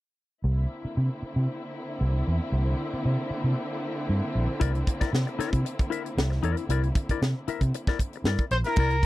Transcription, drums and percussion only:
0, 0, Header, 1, 2, 480
1, 0, Start_track
1, 0, Tempo, 519931
1, 413, Time_signature, 4, 2, 24, 8
1, 8363, End_track
2, 0, Start_track
2, 0, Title_t, "Drums"
2, 4257, Note_on_c, 9, 36, 97
2, 4258, Note_on_c, 9, 42, 97
2, 4349, Note_off_c, 9, 36, 0
2, 4351, Note_off_c, 9, 42, 0
2, 4384, Note_on_c, 9, 42, 34
2, 4476, Note_off_c, 9, 42, 0
2, 4498, Note_on_c, 9, 36, 89
2, 4506, Note_on_c, 9, 42, 75
2, 4591, Note_off_c, 9, 36, 0
2, 4598, Note_off_c, 9, 42, 0
2, 4624, Note_on_c, 9, 42, 51
2, 4627, Note_on_c, 9, 36, 79
2, 4633, Note_on_c, 9, 38, 27
2, 4716, Note_off_c, 9, 42, 0
2, 4719, Note_off_c, 9, 36, 0
2, 4725, Note_off_c, 9, 38, 0
2, 4750, Note_on_c, 9, 38, 86
2, 4842, Note_off_c, 9, 38, 0
2, 4867, Note_on_c, 9, 42, 28
2, 4960, Note_off_c, 9, 42, 0
2, 4986, Note_on_c, 9, 42, 69
2, 4996, Note_on_c, 9, 38, 29
2, 5079, Note_off_c, 9, 42, 0
2, 5089, Note_off_c, 9, 38, 0
2, 5104, Note_on_c, 9, 36, 80
2, 5112, Note_on_c, 9, 42, 48
2, 5196, Note_off_c, 9, 36, 0
2, 5204, Note_off_c, 9, 42, 0
2, 5224, Note_on_c, 9, 42, 87
2, 5316, Note_off_c, 9, 42, 0
2, 5349, Note_on_c, 9, 36, 80
2, 5357, Note_on_c, 9, 42, 35
2, 5441, Note_off_c, 9, 36, 0
2, 5449, Note_off_c, 9, 42, 0
2, 5465, Note_on_c, 9, 42, 66
2, 5557, Note_off_c, 9, 42, 0
2, 5593, Note_on_c, 9, 42, 46
2, 5685, Note_off_c, 9, 42, 0
2, 5710, Note_on_c, 9, 38, 115
2, 5802, Note_off_c, 9, 38, 0
2, 5835, Note_on_c, 9, 38, 35
2, 5927, Note_off_c, 9, 38, 0
2, 5938, Note_on_c, 9, 42, 61
2, 6030, Note_off_c, 9, 42, 0
2, 6065, Note_on_c, 9, 42, 51
2, 6157, Note_off_c, 9, 42, 0
2, 6181, Note_on_c, 9, 42, 95
2, 6274, Note_off_c, 9, 42, 0
2, 6309, Note_on_c, 9, 42, 30
2, 6401, Note_off_c, 9, 42, 0
2, 6419, Note_on_c, 9, 36, 89
2, 6422, Note_on_c, 9, 42, 71
2, 6512, Note_off_c, 9, 36, 0
2, 6514, Note_off_c, 9, 42, 0
2, 6549, Note_on_c, 9, 36, 71
2, 6549, Note_on_c, 9, 42, 46
2, 6641, Note_off_c, 9, 36, 0
2, 6641, Note_off_c, 9, 42, 0
2, 6670, Note_on_c, 9, 38, 95
2, 6763, Note_off_c, 9, 38, 0
2, 6903, Note_on_c, 9, 42, 70
2, 6996, Note_off_c, 9, 42, 0
2, 7026, Note_on_c, 9, 36, 75
2, 7033, Note_on_c, 9, 42, 47
2, 7118, Note_off_c, 9, 36, 0
2, 7126, Note_off_c, 9, 42, 0
2, 7147, Note_on_c, 9, 42, 94
2, 7239, Note_off_c, 9, 42, 0
2, 7269, Note_on_c, 9, 36, 90
2, 7273, Note_on_c, 9, 38, 40
2, 7361, Note_off_c, 9, 36, 0
2, 7366, Note_off_c, 9, 38, 0
2, 7380, Note_on_c, 9, 36, 73
2, 7385, Note_on_c, 9, 42, 69
2, 7472, Note_off_c, 9, 36, 0
2, 7478, Note_off_c, 9, 42, 0
2, 7505, Note_on_c, 9, 42, 42
2, 7597, Note_off_c, 9, 42, 0
2, 7619, Note_on_c, 9, 38, 110
2, 7712, Note_off_c, 9, 38, 0
2, 7735, Note_on_c, 9, 42, 31
2, 7744, Note_on_c, 9, 36, 90
2, 7827, Note_off_c, 9, 42, 0
2, 7836, Note_off_c, 9, 36, 0
2, 7853, Note_on_c, 9, 42, 60
2, 7946, Note_off_c, 9, 42, 0
2, 7977, Note_on_c, 9, 42, 46
2, 7982, Note_on_c, 9, 38, 33
2, 8070, Note_off_c, 9, 42, 0
2, 8075, Note_off_c, 9, 38, 0
2, 8087, Note_on_c, 9, 49, 93
2, 8096, Note_on_c, 9, 36, 127
2, 8179, Note_off_c, 9, 49, 0
2, 8188, Note_off_c, 9, 36, 0
2, 8219, Note_on_c, 9, 42, 37
2, 8311, Note_off_c, 9, 42, 0
2, 8363, End_track
0, 0, End_of_file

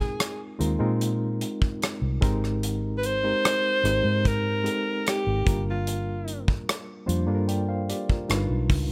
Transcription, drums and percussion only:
0, 0, Header, 1, 2, 480
1, 0, Start_track
1, 0, Tempo, 809717
1, 1557, Time_signature, 4, 2, 24, 8
1, 5285, End_track
2, 0, Start_track
2, 0, Title_t, "Drums"
2, 119, Note_on_c, 9, 42, 92
2, 120, Note_on_c, 9, 37, 102
2, 178, Note_off_c, 9, 42, 0
2, 179, Note_off_c, 9, 37, 0
2, 360, Note_on_c, 9, 42, 59
2, 419, Note_off_c, 9, 42, 0
2, 600, Note_on_c, 9, 42, 68
2, 659, Note_off_c, 9, 42, 0
2, 838, Note_on_c, 9, 42, 74
2, 897, Note_off_c, 9, 42, 0
2, 958, Note_on_c, 9, 36, 76
2, 1018, Note_off_c, 9, 36, 0
2, 1081, Note_on_c, 9, 42, 72
2, 1088, Note_on_c, 9, 37, 89
2, 1140, Note_off_c, 9, 42, 0
2, 1147, Note_off_c, 9, 37, 0
2, 1318, Note_on_c, 9, 36, 93
2, 1325, Note_on_c, 9, 42, 71
2, 1377, Note_off_c, 9, 36, 0
2, 1384, Note_off_c, 9, 42, 0
2, 1446, Note_on_c, 9, 37, 31
2, 1505, Note_off_c, 9, 37, 0
2, 1561, Note_on_c, 9, 42, 86
2, 1620, Note_off_c, 9, 42, 0
2, 1798, Note_on_c, 9, 42, 58
2, 1857, Note_off_c, 9, 42, 0
2, 2046, Note_on_c, 9, 42, 90
2, 2047, Note_on_c, 9, 37, 102
2, 2105, Note_off_c, 9, 42, 0
2, 2106, Note_off_c, 9, 37, 0
2, 2282, Note_on_c, 9, 42, 57
2, 2285, Note_on_c, 9, 37, 30
2, 2342, Note_off_c, 9, 42, 0
2, 2345, Note_off_c, 9, 37, 0
2, 2521, Note_on_c, 9, 36, 70
2, 2524, Note_on_c, 9, 42, 63
2, 2581, Note_off_c, 9, 36, 0
2, 2583, Note_off_c, 9, 42, 0
2, 2763, Note_on_c, 9, 42, 70
2, 2822, Note_off_c, 9, 42, 0
2, 3003, Note_on_c, 9, 42, 64
2, 3010, Note_on_c, 9, 37, 85
2, 3062, Note_off_c, 9, 42, 0
2, 3069, Note_off_c, 9, 37, 0
2, 3240, Note_on_c, 9, 36, 93
2, 3246, Note_on_c, 9, 42, 68
2, 3300, Note_off_c, 9, 36, 0
2, 3305, Note_off_c, 9, 42, 0
2, 3481, Note_on_c, 9, 42, 85
2, 3540, Note_off_c, 9, 42, 0
2, 3721, Note_on_c, 9, 42, 58
2, 3781, Note_off_c, 9, 42, 0
2, 3842, Note_on_c, 9, 36, 78
2, 3901, Note_off_c, 9, 36, 0
2, 3967, Note_on_c, 9, 42, 94
2, 3968, Note_on_c, 9, 37, 99
2, 4026, Note_off_c, 9, 42, 0
2, 4027, Note_off_c, 9, 37, 0
2, 4203, Note_on_c, 9, 42, 63
2, 4263, Note_off_c, 9, 42, 0
2, 4439, Note_on_c, 9, 42, 64
2, 4498, Note_off_c, 9, 42, 0
2, 4681, Note_on_c, 9, 42, 77
2, 4740, Note_off_c, 9, 42, 0
2, 4799, Note_on_c, 9, 36, 76
2, 4858, Note_off_c, 9, 36, 0
2, 4918, Note_on_c, 9, 42, 72
2, 4925, Note_on_c, 9, 37, 83
2, 4978, Note_off_c, 9, 42, 0
2, 4984, Note_off_c, 9, 37, 0
2, 5156, Note_on_c, 9, 36, 94
2, 5161, Note_on_c, 9, 46, 69
2, 5215, Note_off_c, 9, 36, 0
2, 5220, Note_off_c, 9, 46, 0
2, 5285, End_track
0, 0, End_of_file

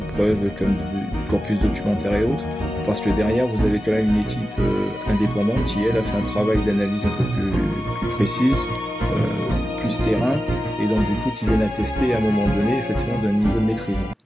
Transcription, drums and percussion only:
0, 0, Header, 1, 2, 480
1, 0, Start_track
1, 0, Key_signature, -6, "minor"
1, 0, Tempo, 656455
1, 1183, Time_signature, 6, 3, 24, 8
1, 10335, End_track
2, 0, Start_track
2, 0, Title_t, "Taiko and cinematic ensemble drums"
2, 98, Note_on_c, 9, 41, 65
2, 171, Note_off_c, 9, 41, 0
2, 217, Note_on_c, 9, 47, 52
2, 290, Note_off_c, 9, 47, 0
2, 456, Note_on_c, 9, 41, 74
2, 529, Note_off_c, 9, 41, 0
2, 815, Note_on_c, 9, 41, 70
2, 888, Note_off_c, 9, 41, 0
2, 938, Note_on_c, 9, 47, 52
2, 1012, Note_off_c, 9, 47, 0
2, 1178, Note_on_c, 9, 41, 92
2, 1251, Note_off_c, 9, 41, 0
2, 1542, Note_on_c, 9, 41, 68
2, 1616, Note_off_c, 9, 41, 0
2, 1900, Note_on_c, 9, 41, 70
2, 1973, Note_off_c, 9, 41, 0
2, 2264, Note_on_c, 9, 41, 67
2, 2337, Note_off_c, 9, 41, 0
2, 2624, Note_on_c, 9, 41, 90
2, 2697, Note_off_c, 9, 41, 0
2, 2985, Note_on_c, 9, 41, 67
2, 3058, Note_off_c, 9, 41, 0
2, 3347, Note_on_c, 9, 41, 71
2, 3420, Note_off_c, 9, 41, 0
2, 3707, Note_on_c, 9, 41, 68
2, 3780, Note_off_c, 9, 41, 0
2, 4068, Note_on_c, 9, 41, 92
2, 4141, Note_off_c, 9, 41, 0
2, 4425, Note_on_c, 9, 41, 67
2, 4498, Note_off_c, 9, 41, 0
2, 4788, Note_on_c, 9, 41, 77
2, 4861, Note_off_c, 9, 41, 0
2, 5149, Note_on_c, 9, 45, 76
2, 5222, Note_off_c, 9, 45, 0
2, 5265, Note_on_c, 9, 47, 87
2, 5338, Note_off_c, 9, 47, 0
2, 5387, Note_on_c, 9, 43, 82
2, 5460, Note_off_c, 9, 43, 0
2, 5507, Note_on_c, 9, 41, 92
2, 5580, Note_off_c, 9, 41, 0
2, 5868, Note_on_c, 9, 41, 72
2, 5941, Note_off_c, 9, 41, 0
2, 6230, Note_on_c, 9, 41, 71
2, 6303, Note_off_c, 9, 41, 0
2, 6586, Note_on_c, 9, 41, 78
2, 6659, Note_off_c, 9, 41, 0
2, 6948, Note_on_c, 9, 41, 97
2, 7021, Note_off_c, 9, 41, 0
2, 7306, Note_on_c, 9, 41, 75
2, 7379, Note_off_c, 9, 41, 0
2, 7666, Note_on_c, 9, 41, 75
2, 7739, Note_off_c, 9, 41, 0
2, 8026, Note_on_c, 9, 41, 71
2, 8099, Note_off_c, 9, 41, 0
2, 8387, Note_on_c, 9, 41, 88
2, 8460, Note_off_c, 9, 41, 0
2, 8747, Note_on_c, 9, 41, 73
2, 8820, Note_off_c, 9, 41, 0
2, 9107, Note_on_c, 9, 41, 74
2, 9180, Note_off_c, 9, 41, 0
2, 9468, Note_on_c, 9, 41, 69
2, 9541, Note_off_c, 9, 41, 0
2, 9830, Note_on_c, 9, 41, 86
2, 9903, Note_off_c, 9, 41, 0
2, 10191, Note_on_c, 9, 41, 65
2, 10264, Note_off_c, 9, 41, 0
2, 10335, End_track
0, 0, End_of_file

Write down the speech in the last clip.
de preuve comme du corpus documentaire et autres. Parce que derrière, vous avez quand même une équipe euh, indépendante qui, elle, a fait un travail d'analyse un peu plus, plus précise, euh, plus terrain, et donc du coup qui viennent attester à un moment donné, effectivement, d'un niveau de maîtrise.